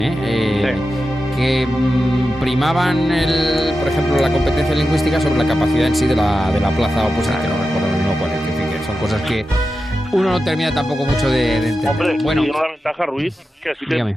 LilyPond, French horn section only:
\new Staff \with { instrumentName = "French horn section" } { \time 4/4 \key ees \major \tempo 4 = 76 d'2 c'4 r8 ees'8 | f'2 ees'2 | bes2.~ bes8 r8 | ces'2 ees'4 ees'8. f'16 | }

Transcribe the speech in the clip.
¿eh? Eh, Que mm, primaban, el, por ejemplo, la competencia lingüística sobre la capacidad en sí de la, de la plaza oposición, que no recuerdo ahora mismo cuál es, que, en fin, que son cosas que uno no termina tampoco mucho de, de entender. Hombre, bueno, tiene una ventaja, Ruiz, que sí que Dígame.